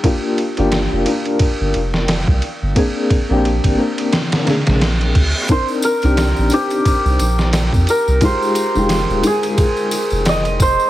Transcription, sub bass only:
X:1
M:4/4
L:1/16
Q:"Swing 16ths" 1/4=88
K:Cm
V:1 name="Sub bass" clef=bass
z3 G,,,2 F,,, z3 G,,, F,,,3 C,, z G,,, | z3 B,,,2 A,,, z4 z B,,,3 D,, z | z3 C,,2 B,,, z3 C,, B,,,3 F,, z C,, | z3 F,,,2 E,,, z4 z F,,,3 F,,, z |]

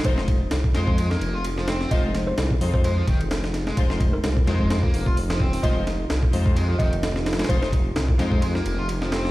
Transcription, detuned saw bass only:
X:1
M:4/4
L:1/8
Q:"Swing 16ths" 1/4=129
K:Fm
V:1 name="Detuned saw bass" clef=bass
F,,,2 C,, F,,2 F,,,3 | F,,,2 C,, F,,2 F,,,3 | F,,,2 C,, F,,2 F,,,2 E,,, | F,,,2 C,, F,,2 F,,,3 |
F,,,2 C,, F,,2 F,,,3 |]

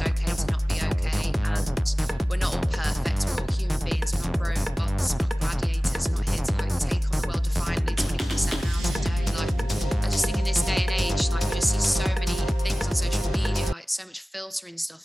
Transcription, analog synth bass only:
X:1
M:4/4
L:1/16
Q:1/4=140
K:Gphr
V:1 name="Analog synth bass" clef=bass
z2 G,,, G,,, z2 G,,, G,,, z2 G,,, G,,, z2 G,,, F,,, | z2 F,,, F,,, z2 F,,, F,,, z2 F,,, F,,, z2 F,, F,,, | z2 F,,, F,,, z2 F,,, F,,, z2 F,,, F,,, z2 F,, F,,, | z2 F,,, F,,, z2 F,,, F,,, z2 F,,, F,,, z2 F,, F,,, |
z2 F,,, F,,, z2 F,,, F,,, z2 F,,, F,,, z2 F,,, F,,, | z2 G,,, G,,, z2 G,,, G,,, z2 G,,, G,,, z2 G,, G,,, | z2 G,,, G,,, z2 G,,, G,,, z2 G,,, G,,, z2 G,, G,,, | z2 G,,, G,,, z2 G,,, G,,, z2 G,,, G,,, z2 G,, G,,, |]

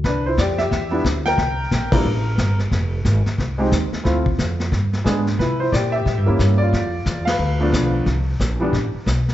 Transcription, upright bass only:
X:1
M:4/4
L:1/8
Q:"Swing" 1/4=180
K:C
V:1 name="Upright bass" clef=bass
C,,2 F,,2 E,,2 D,,2 | C,,2 _B,,,2 A,,,2 G,,,2 | F,,,2 _A,,, z C,,2 _E,, z | D,,2 F,,2 G,,2 _A,,2 |
C,2 _B,,2 (3A,, G,, E,, G,,2 | F,,2 E,,2 D,,2 B,,,2 | C,,2 _B,,,2 A,,, z =B,,,2 |]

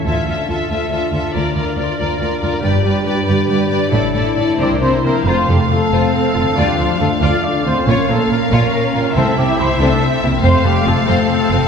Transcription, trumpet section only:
X:1
M:6/8
L:1/8
Q:3/8=93
K:Dm
V:1 name="Trumpet section"
z6 | z6 | z6 | z3 d c B |
[K:F] c G A2 A A | G F A f d c | _d A B2 B B | A G c A z2 |
c G A2 A A |]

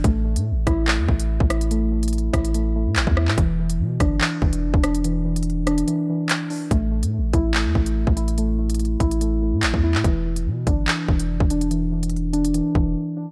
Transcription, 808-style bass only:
X:1
M:4/4
L:1/16
Q:1/4=144
K:Ephr
V:1 name="808-style bass" clef=bass
A,,,3 A,,3/2 A,,,3/2 A,,,3 E,, A,,,3 A,,,3- | A,,,6 A,,,4- A,,, A,, A,,, E,,2 A,, | E,,,4 B,,2 G,,,2 z2 E,,,2 F,,, E,,,3- | E,,,8 z8 |
A,,,3 A,,3/2 A,,,3/2 A,,,3 E,, A,,,3 A,,,3- | A,,,6 A,,,4- A,,, A,, A,,, E,,2 A,, | E,,,4 B,,2 G,,,2 z2 E,,,2 F,,, E,,,3- | E,,,8- E,,, z E,,,2 z4 |]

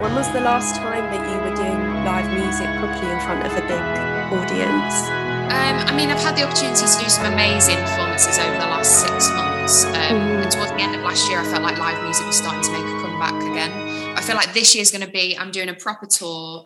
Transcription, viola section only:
X:1
M:4/4
L:1/8
Q:1/4=67
K:C#m
V:1 name="Viola section"
[G,E]8 | [G,F]8 | [A,F]8 | [G,D]8 |]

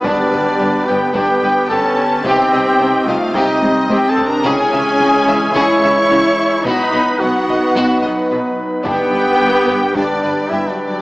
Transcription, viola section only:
X:1
M:4/4
L:1/8
Q:1/4=109
K:Glyd
V:1 name="Viola section"
G,3 B, B,2 C2 | =C3 A, G,2 (3C C D | C4 E4 | ^D2 B,4 z2 |
B,4 G,2 (3G, F, F, |]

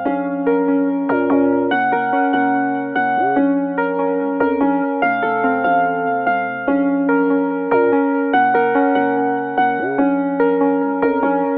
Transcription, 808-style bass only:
X:1
M:4/4
L:1/16
Q:1/4=145
K:Bbm
V:1 name="808-style bass" clef=bass
B,,,8- B,,,2 B,,2 B,,4 | G,,,2 G,,,2 z2 G,,,6 G,,,2 D,2 | B,,,8 D,, B,,, F,,2 B,,,2 z2 | F,,,2 F,,,4 =A,,,4 G,,,2 E,,,2 G,,, E,,, |
B,,,8- B,,,2 B,,2 z4 | G,,,2 G,,,2 z2 G,,,6 G,,,2 D,2 | B,,,8 D,, B,,, F,,2 B,,,2 z2 |]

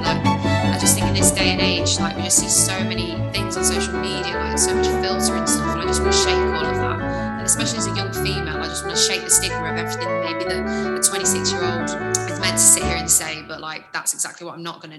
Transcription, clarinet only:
X:1
M:3/4
L:1/16
Q:1/4=156
K:D
V:1 name="Clarinet"
z12 | z12 | z8 z2 E2 | F2 G2 F3 G A3 F- |
F6 E2 D2 E2 | F2 G2 F3 G F3 E | C6 D2 E2 G2 | F2 G2 F3 G A3 F |
A2 B2 A3 B c2 E2 | F2 G2 F3 G F3 G | F2 D2 F3 D E4 | F2 z8 z2 |]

